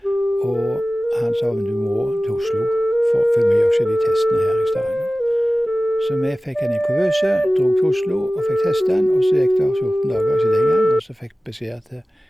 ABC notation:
X:1
M:4/4
L:1/8
Q:1/4=66
K:Gm
V:1 name="Clarinet"
G A B G2 A B2 | A2 c B A z d2 | ^F G A F2 G A2 |]